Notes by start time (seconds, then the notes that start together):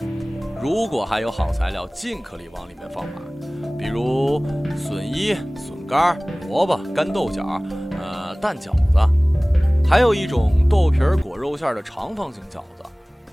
Already playing: E2 B2 G3 D4 E4 B4, noise sweep
0.36 D5
0.56 E5
1.18 C5
1.38 D5, kick, snare
2.20 D3 A3 C4 D4 F4, closed hi-hat, crash
2.40 closed hi-hat
2.61 closed hi-hat
2.81 D5, closed hi-hat
3.01 C5, snare, closed hi-hat
3.22 closed hi-hat
3.43 closed hi-hat
3.63 E5, closed hi-hat
3.83 F5, closed hi-hat
4.04 closed hi-hat
4.24 closed hi-hat
4.45 D5, closed hi-hat
4.65 snare, closed hi-hat
4.85 E5, closed hi-hat
5.06 closed hi-hat
5.26 closed hi-hat
5.46 G3 D4 G4, closed hi-hat
5.67 closed hi-hat
5.87 closed hi-hat
6.08 D5, closed hi-hat
6.28 B4, snare, closed hi-hat
6.49 closed hi-hat
6.69 closed hi-hat
6.89 D5, closed hi-hat
7.09 E5, closed hi-hat
7.30 closed hi-hat
7.51 closed hi-hat
7.71 C5, closed hi-hat
7.91 D5, snare, closed hi-hat
8.12 closed hi-hat
8.32 closed hi-hat
8.53 closed hi-hat
8.60 closed hi-hat
8.66 closed hi-hat
8.73 D2 D3 A3 C4 F4, kick, closed hi-hat
8.94 closed hi-hat
9.14 closed hi-hat
9.34 D2 D5, kick, closed hi-hat
9.54 C5, snare, closed hi-hat
9.75 closed hi-hat
9.96 closed hi-hat
10.16 E5, closed hi-hat
10.36 D2 F5, kick, closed hi-hat
10.57 closed hi-hat
10.77 closed hi-hat
10.98 D5, closed hi-hat
11.18 snare, closed hi-hat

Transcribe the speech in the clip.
如果还有好材料，尽可以往里面放码，比如笋衣、笋干、萝卜、干豆角，呃，蛋饺子，还有一种豆皮裹肉馅的长方形饺子。